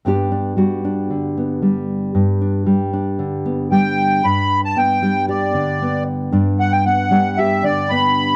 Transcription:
<<
  \new Staff \with { instrumentName = "Accordion" } { \time 4/4 \key g \lydian \tempo 4 = 115 r1 | r2. g''4 | b''8. a''16 g''4 d''4. r8 | r8 fis''16 g''16 fis''4 e''8 d''8 b''4 | }
  \new Staff \with { instrumentName = "Nylon-string guitar" } { \time 4/4 \key g \lydian << { <g b d' g'>8 d'8 fis'8 d'4 b4. | r8 d'4 d'4 b4. | d'4 b8 d'8 g'8 d'8 b4 | d'4 b8 d'8 g'8 d'8 b4 | } \\ { g,4 g4 d4 g4 | g,4 g4 d4 g4 | g,4. g4 d4. | g,4. g4 d4. | } >> }
>>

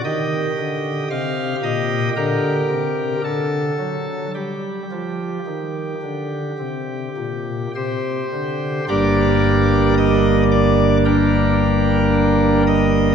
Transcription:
<<
  \new Staff \with { instrumentName = "Pipe organ" } { \time 4/4 \key g \minor \tempo 4 = 55 ees''4 f''8 ees''8 bes'4 a'4 | g'2. <g' c''>4 | <g' bes' d''>4 ees''8 d''8 <d' g' bes'>4. ees''8 | }
  \new Staff \with { instrumentName = "Pipe organ" } { \clef bass \time 4/4 \key g \minor << { g'2 g'4 r4 | r1 | <g,, g, g bes d'>1 | } \\ { ees8 d8 c8 bes,8 d8 c8 d8 fis8 | g8 f8 ees8 d8 c8 bes,8 c8 d8 | r1 | } >> }
>>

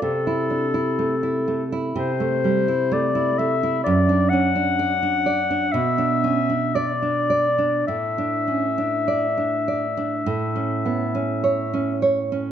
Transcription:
<<
  \new Staff \with { instrumentName = "Clarinet" } { \time 4/4 \key a \phrygian \tempo 4 = 61 a'4. r8 c''4 d''8 e''8 | \key a \mixolydian d''8 fis''4. e''4 d''4 | e''2.~ e''8 r8 | }
  \new Staff \with { instrumentName = "Nylon-string guitar" } { \time 4/4 \key a \phrygian c16 e'16 d'16 e'16 a16 e'16 a16 e'16 c16 a16 g16 e'16 a16 e'16 a16 e'16 | \key a \mixolydian fis,16 d'16 cis'16 d'16 d''16 d'16 d''16 d'16 b,16 d'16 cis'16 d'16 d''16 d'16 d''16 d'16 | a,16 d'16 cis'16 d'16 d''16 d'16 d''16 d'16 a,16 cis'16 b16 cis'16 cis''16 cis'16 cis''16 cis'16 | }
>>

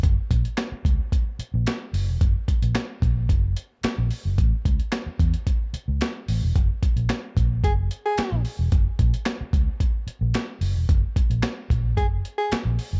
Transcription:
<<
  \new Staff \with { instrumentName = "Tenor saxophone" } { \time 4/4 \key fis \mixolydian \tempo 4 = 110 r1 | r1 | r1 | r2 gis'16 r8 gis'8. r8 |
r1 | r2 gis'16 r8 gis'8 r8. | }
  \new Staff \with { instrumentName = "Fingered electric bass" } { \clef bass \time 4/4 \key fis \mixolydian fis,,16 r16 ais,,16 r8. cis,16 r4 ais,,16 r8 fis,,16 e,,16 | fis,,16 r8 ais,,16 r8 ais,,8 fis,,8 r8. ais,,16 r16 fis,,16 | a,,16 r16 cis,16 r8. e,16 r4 cis,16 r8 a,,16 e,,16 | fis,,16 r8 ais,,16 r8 ais,,8 fis,,8 r8. ais,,16 r16 e,,16 |
fis,,16 r16 ais,,16 r8. cis,16 r4 ais,,16 r8 fis,,16 e,,16 | fis,,16 r8 ais,,16 r8 ais,,8 fis,,8 r8. ais,,16 r16 fis,,16 | }
  \new DrumStaff \with { instrumentName = "Drums" } \drummode { \time 4/4 <hh bd>8 <hh bd>16 hh16 <hc hh sn>8 <hh bd>8 <hh bd>8 hh8 <hc hh sn>8 hho8 | <hh bd>8 <hh bd>16 hh16 <hc hh sn>8 <hh bd>8 <hh bd>8 hh8 <hc hh sn>8 hho8 | <hh bd>8 <hh bd>16 hh16 <hc hh sn>8 <hh bd>16 hh16 <hh bd>8 hh8 <hc hh sn>8 hho8 | <hh bd>8 <hh bd>16 hh16 <hc hh sn>8 <hh bd>8 <hh bd>8 hh8 <hc hh sn>8 hho8 |
<hh bd>8 <hh bd>16 hh16 <hc hh sn>8 <hh bd>8 <hh bd>8 hh8 <hc hh sn>8 hho8 | <hh bd>8 <hh bd>16 hh16 <hc hh sn>8 <hh bd>8 <hh bd>8 hh8 <hc hh sn>8 hho8 | }
>>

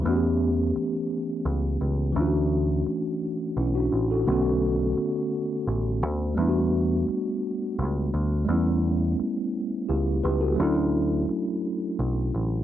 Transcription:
<<
  \new Staff \with { instrumentName = "Tine electric piano" } { \time 6/8 \key a \mixolydian \tempo 4. = 57 << { r2. | r2 <cis' e'>16 <d' fis'>8 <fis' a'>16~ | <fis' a'>16 r2 r8. | r2. |
r2 <e' g'>8 <g' b'>16 <fis' a'>16~ | <fis' a'>16 r2 r8. | } \\ { <e a b cis' fis' g'>2. | <e a cis' d' f' fis'>2. | <d a b cis' fis'>2. | <g a b d' e' fis'>2. |
<g a b cis' e'>2. | <fis a cis' d' e'>2. | } >> }
  \new Staff \with { instrumentName = "Picked electric bass" } { \clef bass \time 6/8 \key a \mixolydian e,4 r4 cis,8 cis,8 | d,4 r4 b,,8 a,,8 | b,,4 r4 a,,8 d,8 | e,4 r4 cis,8 d,8 |
e,4 r4 cis,8 cis,8 | d,4 r4 b,,8 a,,8 | }
>>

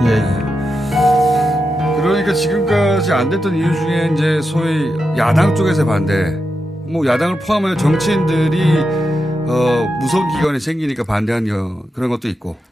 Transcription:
<<
  \new Staff \with { instrumentName = "Harp" } { \time 3/4 \key gis \minor \tempo 4 = 69 << { <cis'' dis'' e''>4 fis''4 g''4 | g''4 gis''4. e''8 | dis''2 cis''4 | b'4 dis''4 gis''8 ais''8 | } \\ { <cis, gis'>8 <cis' gis'>8 dis,8 <b gis'>8 dis,8 <dis' ais'>8 | gis,8 <dis' b'>8 <dis dis' b'>8 <dis' b'>8 <dis dis' b'>8 <dis' b'>8~ | <dis' b'>2.~ | <dis' b'>2. | } >> }
  \new Staff \with { instrumentName = "Harp" } { \time 3/4 \key gis \minor r2. | r2. | <gis, dis dis' b'>2. | <b,, dis dis' gis'>4 <b,, dis dis' gis'>2 | }
>>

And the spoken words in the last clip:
예, 예. 네. 그러니까 지금까지 안 됐던 이유 중에 이제 소위 야당 쪽에서 반대. 뭐 야당을 포함하여 정치인들이 어 무서운 기관이 생기니까 반대한 여- 그런 것도 있고.